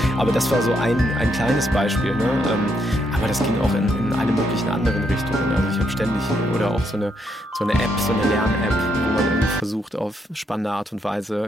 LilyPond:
<<
  \new Staff \with { instrumentName = "Glockenspiel" } { \time 4/4 \key c \dorian \tempo 4 = 125 ees'''4 g'''4 a'''4 g'''4 | ees'''4 ees'''2 r4 | ees'''2 g'''4 f'''4 | ees'''2. d'''8 c'''8 |
d'''4 g'''4 f'''4 a'''8 g'''8 | }
  \new Staff \with { instrumentName = "String machine" } { \time 4/4 \key c \dorian << { <ees' g' g''>1~ | <ees' g' g''>1~ | <ees' g' g''>1~ | <ees' g' g''>2 r2 |
<g' bes' bes''>2 <f' c'' a''>4. <g' b' b''>8 | } \\ { c''1~ | c''1~ | c''1~ | c''2 r2 |
d''2 d''2 | } >> }
  \new Staff \with { instrumentName = "Overdriven electric guitar" } { \time 4/4 \key c \dorian r8 <g c' ees'>8 <g c' ees'>8 r4 <g c' ees'>8 <g c' ees'>8 r8 | r8 <g c' ees'>8 <g c' ees'>8 r4 <g c' ees'>8 <g c' ees'>8 r8 | r8 <g c' ees'>8 <g c' ees'>8 r4 <g c' ees'>8 <g c' ees'>8 r8 | r8 <g c' ees'>8 <g c' ees'>8 r2 r8 |
<bes d' g'>8 <bes d' g'>8 <bes d' g'>8 <bes d' g'>8 <f a d' a'>8 <f a d' a'>8 <f a d' a'>8 <b d' g'>8 | }
  \new Staff \with { instrumentName = "Clean electric guitar" } { \clef bass \time 4/4 \key c \dorian c4 bes,4 d8 c4 g8 | c4 bes,4 d8 c4 g8 | c4 bes,4 d8 c4 g8 | c4 bes,4 r2 |
<g bes d'>8 <g bes d'>8 <g bes d'>8 <g bes d'>8 <f c' d' a'>8 <f c' d' a'>8 <f c' d' a'>8 <b d' g'>8 | }
  \new Staff \with { instrumentName = "Picked electric bass" } { \clef bass \time 4/4 \key c \dorian c,4 bes,,4 d,8 c,4 g,8 | c,4 bes,,4 d,8 c,4 g,8 | c,4 bes,,4 d,8 c,4 g,8 | c,4 bes,,4 r2 |
g,,8 g,,8 d,8 des,8 d,8 d,8 d,8 g,,8 | }
  \new DrumStaff \with { instrumentName = "Drums" } \drummode { \time 4/4 <hh bd>8 hh16 sn16 <hh sn tamb>8 hh8 <hh bd>8 <hh bd>8 <hh sn tamb>8 <hh bd>8 | <hh bd>8 hh8 <hh sn tamb>8 hh8 <hh bd>8 <hh bd>8 <hh sn tamb>8 <hh bd>8 | <hh bd>8 hh16 sn16 <hh sn tamb>8 hh8 <hh bd>8 <hh bd>8 <hh sn tamb>8 <hh bd>8 | <hh bd>8 hh16 sn16 <hh sn tamb>8 <hh sn>8 <cymc bd>4 r4 |
<cymc bd>8 hh8 <hh sn tamb>8 <hh bd>8 <hh bd>8 hh8 <hh sn tamb>8 <cymc bd>8 | }
>>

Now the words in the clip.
Aber das war so ein, ein kleines Beispiel. Ne? Ähm, aber das ging auch in, in alle möglichen anderen Richtungen. Also ich habe ständig oder auch so eine, so eine App, so eine Lern-App, wo man irgendwie versucht, auf spannende Art und Weise